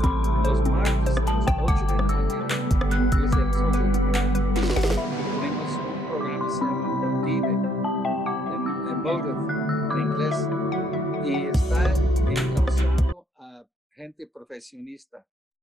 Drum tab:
CC |------------------------------------------------------------------------------------------------|------------------------------------------------------------------------------------------------|------------------------------------------------------------------------------------------------|------------------------------------------------------------------------------------------------|
HH |x-----------x-----------x-----------x-----------x-----------x-----------x-----------x-----------|x-----------x-----------x-----------x-----------x-----------x-----------x-----------x-----------|x-----------x-----------x-----------x-----------x-----------x-----------x-----------x--x--x--x--|------------------------------------------------------------------------------------------------|
CP |------------------------------------------------x-----------------------------------------------|------------------------------------------------x-----------------------------------------------|------------------------------------------------x-----------------------------------------------|------------------------------------------------------------------------------------------------|
SD |------------------------------------------------------------------r-----------------r-----------|------------------r-----------------------------------------------r-----------------------------|------------------------------------------------------------------------o---o---o---o---o---o---|------------------------------------------------------------------------------------------------|
BD |o-----------------------------------------------------------------------------------o-----------|o-----------------------------------------------------------o-----------------------o-----------|o-----------------------------------------------------------------------------------------------|------------------------------------------------------------------------------------------------|

CC |------------------------------------------------------------------------------------------------|------------------------------------------------------------------------------------------------|------------------------------------------------------------------------------------------------|x-----------------------------------------------------------------------------------------------|
HH |------------------------------------------------------------------------------------------------|------------------------------------------------------------------------------------------------|------------------------------------------------------------------------------------------------|x-----------x-----------x-----------x-----------x-----------x-----------x-----------x-----------|
CP |------------------------------------------------------------------------------------------------|------------------------------------------------------------------------------------------------|------------------------------------------------------------------------------------------------|------------------------------------------------x-----------------------------------------------|
SD |------------------------------------------------------------------------------------------------|------------------------------------------------------------------------------------------------|------------------------------------------------------------------------------------------------|------------------r-----------------------------------------------r-----------------------------|
BD |------------------------------------------------------------------------------------------------|------------------------------------------------------------------------------------------------|------------------------------------------------------------------------------------------------|o-----------------------------------------------------------o-----------------------o-----------|